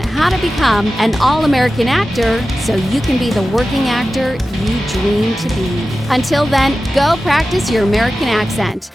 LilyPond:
<<
  \new Staff \with { instrumentName = "Distorted electric guitar" } { \clef bass \time 4/4 \key d \minor \tempo 4 = 110 r16 <d, a,>16 <d, a, d>8 <f, c>16 <d, a,>16 <a, e>16 r16 <d, a,>16 <d, a,>16 <d, a,>16 <d, a,>8 <d, a,>16 <d, a,>16 <d, a,>16 | <d, a,>16 <d, a,>16 <f, c>16 <d, a,>16 <d, a,>16 <d, a,>16 <bes, f>16 <d, a,>16 <d, a,>8 <c g>16 <a, e a>8 <d, a,>16 <d, a,>8 | r16 <d, a,>16 <d, a, d>8 <f, c>16 <d, a,>16 <a, e>16 r16 <d, a,>16 <d, a,>16 <d, a,>16 <d, a,>8 <d, a,>16 <d, a,>16 <d, a,>16 | <d, a,>16 <d, a,>16 <f, c>16 <d, a,>16 <d, a,>16 <d, a,>16 <bes, f>16 <d, a,>16 <d, a,>8 <c g>16 <a, e a>8 <d, a,>16 <d, a,>8 | }
  \new Staff \with { instrumentName = "Distorted electric guitar" } { \clef bass \time 4/4 \key d \minor r16 <d, a,>16 <d, a, d>8 <f, c>16 <d, a,>16 <a, e>16 r16 <d, a,>16 <d, a,>16 <d, a,>16 <d, a,>8 <d, a,>16 <d, a,>16 <d, a,>16 | <d, a,>16 <d, a,>16 <f, c>16 <d, a,>16 <d, a,>16 <d, a,>16 <bes, f>16 <d, a,>16 <d, a,>8 <c g>16 <a, e a>8 <d, a,>16 <d, a,>8 | r16 <d, a,>16 <d, a, d>8 <f, c>16 <d, a,>16 <a, e>16 r16 <d, a,>16 <d, a,>16 <d, a,>16 <d, a,>8 <d, a,>16 <d, a,>16 <d, a,>16 | <d, a,>16 <d, a,>16 <f, c>16 <d, a,>16 <d, a,>16 <d, a,>16 <bes, f>16 <d, a,>16 <d, a,>8 <c g>16 <a, e a>8 <d, a,>16 <d, a,>8 | }
  \new Staff \with { instrumentName = "Distorted electric guitar" } { \clef bass \time 4/4 \key d \minor r16 <d, a,>16 <d, a, d>8 <f, c>16 <d, a,>16 <a, e>16 r16 <d, a,>16 <d, a,>16 <d, a,>16 <d, a,>8 <d, a,>16 <d, a,>16 <d, a,>16 | <d, a,>16 <d, a,>16 <f, c>16 <d, a,>16 <d, a,>16 <d, a,>16 <bes, f>16 <d, a,>16 <d, a,>8 <c g>16 <a, e a>8 <d, a,>16 <d, a,>8 | r16 <d, a,>16 <d, a, d>8 <f, c>16 <d, a,>16 <a, e>16 r16 <d, a,>16 <d, a,>16 <d, a,>16 <d, a,>8 <d, a,>16 <d, a,>16 <d, a,>16 | <d, a,>16 <d, a,>16 <f, c>16 <d, a,>16 <d, a,>16 <d, a,>16 <bes, f>16 <d, a,>16 <d, a,>8 <c g>16 <a, e a>8 <d, a,>16 <d, a,>8 | }
  \new Staff \with { instrumentName = "Fingered electric bass" } { \clef bass \time 4/4 \key d \minor r16 d,,16 d,,8 f,,16 d,,16 a,,16 r16 d,,16 d,,16 d,,16 d,,8 d,,16 d,,16 d,,16 | d,,16 d,,16 f,,16 d,,16 d,,16 d,,16 bes,,16 d,,16 d,,8 c,16 a,,8 d,,16 d,,8 | r16 d,,16 d,,8 f,,16 d,,16 a,,16 r16 d,,16 d,,16 d,,16 d,,8 d,,16 d,,16 d,,16 | d,,16 d,,16 f,,16 d,,16 d,,16 d,,16 bes,,16 d,,16 d,,8 c,16 a,,8 d,,16 d,,8 | }
  \new DrumStaff \with { instrumentName = "Drums" } \drummode { \time 4/4 <cymc bd>8 bd8 <cymc bd>4 <cymc bd sn>4 cymc4 | <cymc bd>8 bd8 cymc8 bd8 <cymc sn>8 bd8 cymc4 | <cymc bd>8 bd8 <cymc bd>4 <cymc bd sn>4 cymc4 | <cymc bd>8 bd8 cymc8 bd8 <cymc sn>8 bd8 cymc4 | }
>>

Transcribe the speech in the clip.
how to become an all American actor so you can be the working actor you dream to be. Until then, go practice your American accent,